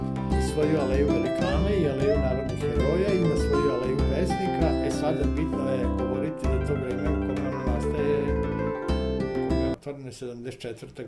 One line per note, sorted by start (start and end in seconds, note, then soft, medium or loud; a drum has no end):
0.00 0.48 C2 medium
0.00 0.60 C3 medium
0.00 1.66 C4 medium
0.00 0.54 D4 medium
0.00 0.51 E4 medium
0.00 0.53 F4 medium
0.00 0.31 G4 medium
0.00 djembe slap soft
0.16 1.59 G3 medium
0.16 djembe slap medium
0.31 1.23 G4 medium
0.31 0.47 G4 medium
0.31 djembe tone medium
0.31 djembe bass medium
0.48 0.62 A4 medium
0.61 1.21 G2 medium
0.61 1.59 C3 medium
0.61 0.80 C5 medium
0.77 2.29 F4 medium
0.77 0.94 B4 medium
0.77 djembe slap medium
0.92 1.10 C5 medium
0.92 djembe slap soft
0.92 djembe bass medium
1.08 2.65 E4 medium
1.08 1.25 D5 medium
1.23 1.83 G4 medium
1.23 1.41 E5 medium
1.23 djembe slap soft
1.38 1.50 C2 medium
1.38 2.01 D5 loud
1.38 djembe slap medium
1.53 1.89 G1 medium
1.53 2.14 G2 medium
1.53 djembe tone medium
1.53 djembe bass medium
1.69 djembe slap soft
1.84 1.99 G4 medium
2.00 2.35 G1 medium
2.00 2.30 G4 medium
2.00 2.48 E5 medium
2.00 djembe slap medium
2.15 2.81 G2 medium
2.15 djembe slap soft
2.15 djembe bass medium
2.31 3.72 G4 medium
2.45 2.70 G1 medium
2.45 2.79 D5 medium
2.45 djembe slap soft
2.61 2.81 D3 medium
2.61 djembe slap medium
2.75 3.00 D2 loud
2.75 3.68 A4 medium
2.75 djembe slap soft
2.75 djembe tone medium
2.75 djembe bass medium
2.79 3.08 C5 medium
3.07 3.67 A1 medium
3.07 4.04 D3 medium
3.07 3.24 D5 medium
3.22 3.39 C5 medium
3.22 djembe slap medium
3.37 3.54 B4 medium
3.37 djembe bass medium
3.53 5.05 F4 medium
3.53 3.98 A4 medium
3.68 5.00 A4 medium
3.84 3.96 D2 medium
3.84 djembe slap medium
3.99 4.35 C2 medium
3.99 4.60 C3 medium
3.99 4.29 A4 medium
3.99 djembe slap medium
3.99 djembe tone medium
3.99 djembe bass medium
4.15 djembe slap soft
4.30 4.76 D4 medium
4.30 4.61 G4 medium
4.45 5.28 C3 medium
4.45 4.65 F3 medium
4.45 djembe slap soft
4.60 5.06 C3 medium
4.60 4.89 E4 medium
4.60 djembe bass medium
4.76 6.14 D4 medium
4.91 5.24 D4 medium
4.91 djembe slap medium
5.07 6.49 C3 medium
5.07 djembe slap soft
5.21 5.80 C4 medium
5.21 djembe tone medium
5.21 djembe bass medium
5.37 5.83 E4 medium
5.37 djembe slap medium
5.52 6.24 G2 medium
5.52 5.99 C4 medium
5.52 djembe slap soft
5.68 7.10 G4 medium
5.68 djembe slap soft
5.83 6.58 E4 medium
5.83 djembe bass medium
5.98 7.58 C4 medium
5.98 djembe slap soft
6.14 7.82 D4 medium
6.14 djembe slap soft
6.44 6.80 G1 medium
6.44 7.05 G2 medium
6.44 6.74 E5 medium
6.44 djembe slap medium
6.44 djembe tone medium
6.44 djembe bass medium
6.52 6.68 F5 medium
6.60 6.91 G5 medium
6.60 djembe slap soft
6.68 6.83 F5 medium
6.75 7.04 E5 medium
6.84 6.98 F5 medium
6.90 7.49 G2 medium
6.90 7.21 G5 medium
6.90 djembe slap medium
6.98 7.14 F5 medium
7.05 7.51 G2 medium
7.05 7.29 E5 medium
7.05 djembe bass medium
7.14 7.35 F5 medium
7.22 8.15 G5 medium
7.29 8.33 E5 medium
7.37 7.67 D5 medium
7.37 djembe slap medium
7.44 7.59 C5 medium
7.52 7.72 G2 medium
7.52 7.75 B4 medium
7.52 djembe slap soft
7.59 7.82 C5 medium
7.67 7.90 D2 loud
7.67 8.78 D5 medium
7.67 djembe tone medium
7.67 djembe bass medium
7.76 7.90 B4 medium
7.83 8.13 A4 medium
7.83 djembe slap soft
7.91 8.06 B4 medium
7.97 8.68 A1 loud
7.97 8.94 D3 medium
7.97 8.27 C5 medium
7.97 djembe slap soft
8.06 8.20 B4 medium
8.13 8.43 A4 medium
8.13 djembe slap soft
8.21 8.35 B4 medium
8.28 8.58 C5 medium
8.28 djembe bass medium
8.36 8.51 B4 medium
8.43 9.19 D4 medium
8.43 8.66 A4 medium
8.43 djembe slap soft
8.52 8.95 B4 medium
8.58 9.74 C5 medium
8.58 djembe slap soft
8.67 9.74 A4 medium
8.75 9.74 G4 medium
8.82 9.74 F4 medium
8.88 9.25 C2 medium
8.88 9.48 C3 medium
8.88 9.20 A4 medium
8.88 djembe slap medium
8.88 djembe tone medium
8.88 djembe bass medium
9.05 djembe slap soft
9.20 9.64 D4 medium
9.20 9.50 G4 medium
9.35 9.74 C3 medium
9.35 9.55 F3 medium
9.35 djembe slap soft
9.50 9.74 C3 medium
9.50 9.74 E4 medium
9.50 djembe bass medium
9.65 9.74 D4 medium